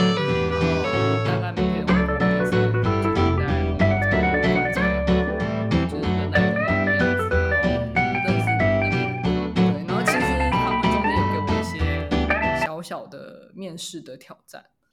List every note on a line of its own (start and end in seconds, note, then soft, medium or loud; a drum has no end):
0.00 0.15 A1 medium
0.00 0.20 A4 medium
0.00 0.18 D5 medium
0.17 0.49 G4 medium
0.17 0.49 B4 medium
0.28 0.80 E2 loud
0.28 0.49 E3 medium
0.28 0.49 B3 medium
0.28 0.50 D4 medium
0.28 0.50 G4 medium
0.50 0.86 G4 medium
0.50 0.85 B4 medium
0.60 0.72 E3 medium
0.60 0.78 G3 medium
0.60 0.78 B3 medium
0.60 0.72 B3 medium
0.60 0.78 D4 medium
0.60 0.72 D4 medium
0.60 0.78 E4 medium
0.60 0.72 G4 medium
0.84 1.27 A4 medium
0.84 1.26 C#5 medium
0.93 1.44 A1 medium
0.93 1.13 C#3 soft
0.93 1.13 E3 medium
0.93 1.14 A3 medium
0.93 1.14 C#4 medium
0.93 1.14 F#4 soft
1.25 1.36 C#3 medium
1.25 1.36 E3 medium
1.25 1.36 A3 medium
1.25 1.36 C#4 medium
1.25 1.36 F#4 medium
1.57 1.87 D2 medium
1.57 1.77 D3 medium
1.57 1.77 F#3 medium
1.57 1.77 A3 medium
1.57 1.77 D4 medium
1.57 1.77 F#4 medium
1.57 1.77 B4 medium
1.87 2.19 C#2 medium
1.87 1.99 D3 medium
1.87 1.99 F#3 medium
1.87 1.99 A3 medium
1.87 1.99 D4 medium
1.87 2.00 F#4 medium
1.87 2.07 A4 medium
1.87 2.00 B4 medium
1.87 2.07 D5 medium
2.08 2.19 A4 medium
2.08 2.20 D5 medium
2.20 2.51 B1 medium
2.20 2.41 D3 medium
2.20 2.68 F#3 medium
2.20 2.41 F#3 medium
2.20 2.41 A3 medium
2.20 2.68 A3 medium
2.20 2.68 B3 medium
2.20 2.68 D4 soft
2.20 2.41 D4 medium
2.20 2.41 F#4 medium
2.20 2.68 F#4 medium
2.20 2.39 A4 medium
2.20 2.41 B4 medium
2.20 2.40 D5 medium
2.40 2.51 F#4 medium
2.40 2.52 B4 medium
2.52 2.82 A1 medium
2.52 2.63 D3 medium
2.52 2.63 F#3 medium
2.52 2.63 A3 medium
2.52 2.64 D4 medium
2.52 2.64 F#4 medium
2.52 2.71 F#4 medium
2.52 2.64 B4 medium
2.52 2.72 B4 medium
2.74 2.85 F#4 medium
2.74 2.85 B4 medium
2.83 3.15 G1 medium
2.83 3.05 G3 medium
2.83 3.05 B3 medium
2.83 3.05 E4 medium
2.83 3.03 E4 medium
2.83 3.05 G4 medium
2.83 3.04 A4 medium
3.04 3.16 E4 medium
3.04 3.17 A4 medium
3.15 3.47 F1 medium
3.15 3.27 G3 medium
3.15 3.27 B3 medium
3.15 3.27 E4 medium
3.15 3.36 E4 medium
3.15 3.28 G4 medium
3.15 3.36 A4 medium
3.38 3.49 G4 medium
3.47 3.79 E1 medium
3.47 3.95 G3 medium
3.47 3.69 G3 medium
3.47 3.95 B3 medium
3.47 3.69 B3 medium
3.47 3.95 D4 medium
3.47 3.96 E4 medium
3.47 3.69 E4 medium
3.47 3.96 G4 medium
3.47 3.69 G4 medium
3.79 4.11 G1 loud
3.79 3.91 G3 medium
3.79 3.91 B3 medium
3.79 3.91 E4 medium
3.79 3.91 G4 medium
3.79 3.91 E5 medium
3.91 4.01 F#5 medium
4.02 4.12 D5 medium
4.11 4.43 D2 medium
4.11 4.32 D3 medium
4.11 4.32 F#3 medium
4.11 4.32 A3 medium
4.11 4.30 A#3 medium
4.11 4.30 C4 medium
4.11 4.32 D4 medium
4.11 4.30 D#4 medium
4.11 4.32 F#4 medium
4.11 4.30 G4 medium
4.11 4.30 A#4 medium
4.11 4.33 B4 medium
4.11 4.22 E5 loud
4.23 4.33 F#5 medium
4.32 4.60 A3 medium
4.32 4.60 B3 medium
4.32 4.60 D4 medium
4.32 4.60 F#4 medium
4.32 4.60 A4 medium
4.32 4.44 D5 loud
4.43 4.75 B1 loud
4.43 4.54 D3 medium
4.43 4.55 F#3 medium
4.43 4.55 A3 medium
4.43 4.55 D4 medium
4.43 4.55 F#4 medium
4.43 4.55 B4 medium
4.43 4.55 E5 medium
4.55 4.66 F#5 medium
4.65 4.75 D5 medium
4.75 5.07 C#2 medium
4.75 4.96 D3 medium
4.75 4.96 F#3 medium
4.75 4.96 A3 medium
4.75 4.96 D4 medium
4.75 4.96 F#4 medium
4.75 4.96 B4 medium
4.75 5.69 D5 loud
5.07 5.39 D2 medium
5.07 5.19 D3 medium
5.07 5.19 F#3 medium
5.07 5.19 A3 medium
5.07 5.19 D4 medium
5.07 5.19 F#4 medium
5.07 5.19 B4 medium
5.27 5.69 A3 medium
5.27 5.69 C4 medium
5.27 5.69 E4 medium
5.27 5.69 G4 medium
5.27 5.70 B4 medium
5.40 5.71 A2 medium
5.40 5.60 E3 medium
5.40 5.60 G3 medium
5.40 5.60 C4 medium
5.40 5.61 E4 medium
5.40 5.61 A4 medium
5.71 6.03 E2 loud
5.71 5.82 E3 medium
5.71 5.82 G3 medium
5.71 5.83 C4 medium
5.71 5.83 E4 medium
5.71 5.83 A4 medium
5.91 6.03 A3 medium
5.91 6.03 B3 medium
5.91 6.03 D4 medium
5.91 6.03 F#4 medium
5.91 6.03 A4 medium
6.02 6.35 F#2 medium
6.02 6.23 D3 soft
6.02 6.24 F#3 soft
6.02 6.24 A3 medium
6.02 6.24 D4 medium
6.02 6.24 F#4 medium
6.02 6.24 B4 medium
6.35 6.67 A2 medium
6.35 6.47 D3 medium
6.35 6.47 F#3 medium
6.35 6.47 A3 medium
6.35 6.47 D4 medium
6.35 6.47 F#4 medium
6.35 6.47 B4 medium
6.35 6.55 D5 medium
6.56 6.87 E5 medium
6.67 6.99 G2 medium
6.67 6.85 G3 medium
6.67 6.88 G3 medium
6.67 6.85 B3 medium
6.67 6.88 B3 medium
6.67 6.85 D4 medium
6.67 6.85 E4 medium
6.67 6.88 E4 medium
6.67 6.85 G4 medium
6.67 6.89 G4 medium
6.87 6.99 D5 medium
6.99 7.31 F#2 medium
6.99 7.11 G3 medium
6.99 7.11 B3 medium
6.99 7.11 E4 medium
6.99 7.11 G4 medium
6.99 7.19 B4 medium
7.19 7.31 A4 medium
7.31 7.62 E2 medium
7.31 7.52 G3 soft
7.31 7.52 B3 medium
7.31 7.52 E4 medium
7.31 7.52 G4 medium
7.31 7.50 B4 medium
7.51 7.82 D5 loud
7.63 7.94 D2 medium
7.63 7.74 G3 medium
7.63 7.75 B3 medium
7.63 7.75 E4 medium
7.63 7.75 G4 medium
7.95 8.26 B1 medium
7.95 8.16 G3 medium
7.95 8.16 B3 medium
7.95 8.16 E4 medium
7.95 8.17 G4 medium
7.95 8.14 F#5 medium
8.15 8.46 G5 loud
8.28 8.58 A1 loud
8.28 8.39 G3 medium
8.28 8.39 B3 medium
8.28 8.39 E4 medium
8.28 8.39 G4 medium
8.47 8.59 F#5 medium
8.59 8.90 G1 medium
8.59 8.80 G3 soft
8.59 9.07 G3 medium
8.59 9.07 B3 medium
8.59 8.80 B3 medium
8.59 9.07 D4 medium
8.59 9.07 E4 soft
8.59 8.80 E4 medium
8.59 9.08 G4 medium
8.59 8.80 G4 medium
8.59 8.79 E5 loud
8.82 9.23 G5 loud
8.90 9.22 B1 loud
8.90 9.03 G3 medium
8.90 9.03 B3 medium
8.90 9.03 E4 medium
8.90 9.03 G4 medium
9.23 9.54 D2 medium
9.23 9.44 D3 medium
9.23 9.44 F#3 medium
9.23 9.44 A3 medium
9.23 9.42 A3 medium
9.23 9.42 B3 medium
9.23 9.44 D4 medium
9.23 9.42 D4 medium
9.23 9.42 F#4 medium
9.23 9.44 F#4 medium
9.23 9.42 A4 medium
9.23 9.45 B4 medium
9.55 9.74 A1 loud
9.55 9.67 D3 medium
9.55 9.67 F#3 medium
9.55 9.67 A3 medium
9.55 9.67 D4 medium
9.55 9.67 F#4 medium
9.55 9.67 B4 loud
9.75 muted upright bass stroke soft
9.88 10.19 B1 medium
9.88 10.08 D3 medium
9.88 10.08 F#3 medium
9.88 10.08 A3 medium
9.88 10.09 D4 medium
9.88 10.09 F#4 medium
9.88 10.09 B4 medium
10.07 10.18 A3 medium
10.07 10.19 B3 medium
10.07 10.19 D4 medium
10.07 10.19 F#4 medium
10.07 10.19 B4 medium
10.07 10.20 F5 medium
10.07 10.19 A5 loud
10.20 10.51 C#2 loud
10.20 10.31 D3 medium
10.20 10.31 F#3 medium
10.20 10.31 A3 medium
10.20 10.31 D4 medium
10.20 10.31 F#4 medium
10.20 10.31 B4 medium
10.20 10.39 F5 medium
10.20 10.39 A5 medium
10.40 10.51 F5 medium
10.40 10.52 A5 medium
10.52 10.83 B1 medium
10.52 10.72 B2 medium
10.52 10.72 G3 medium
10.52 10.73 A3 medium
10.52 10.73 D#4 medium
10.52 10.73 A4 medium
10.52 10.70 G5 medium
10.52 10.70 B5 medium
10.71 10.83 G5 medium
10.71 10.83 B5 medium
10.83 11.14 D2 medium
10.83 10.94 B2 medium
10.83 10.94 G3 medium
10.83 10.95 A3 medium
10.83 10.95 D#4 medium
10.83 10.95 A4 medium
10.83 11.02 G5 medium
10.83 11.03 B5 medium
11.03 11.14 A3 medium
11.03 11.14 B3 medium
11.03 11.14 D4 medium
11.03 11.14 D#4 medium
11.03 11.15 G4 medium
11.03 11.97 B5 medium
11.15 11.46 G2 medium
11.15 11.36 B2 medium
11.15 11.36 G3 medium
11.15 11.36 A3 medium
11.15 11.37 D#4 medium
11.15 11.37 A4 medium
11.47 11.78 F2 medium
11.47 11.58 B2 medium
11.47 11.59 G3 medium
11.47 11.59 A3 medium
11.47 11.59 D#4 medium
11.47 11.59 A4 medium
11.79 12.10 E2 medium
11.79 12.00 E3 medium
11.79 12.00 B3 medium
11.79 12.00 D4 medium
11.79 12.00 G4 medium
12.11 12.42 D2 medium
12.11 12.22 E3 medium
12.11 12.29 G3 medium
12.11 12.29 B3 medium
12.11 12.22 B3 medium
12.11 12.29 D4 medium
12.11 12.23 D4 medium
12.11 12.29 E4 medium
12.11 12.29 G4 medium
12.11 12.23 G4 medium
12.30 12.40 E5 medium
12.30 12.41 A5 medium
12.41 12.62 C#2 medium
12.41 12.63 E3 soft
12.41 12.64 B3 medium
12.41 12.64 D4 medium
12.41 12.64 G4 medium
12.41 12.60 E5 medium
12.41 12.61 A5 medium
12.61 12.66 E5 medium
12.61 12.66 A5 medium
12.61 muted upright bass stroke soft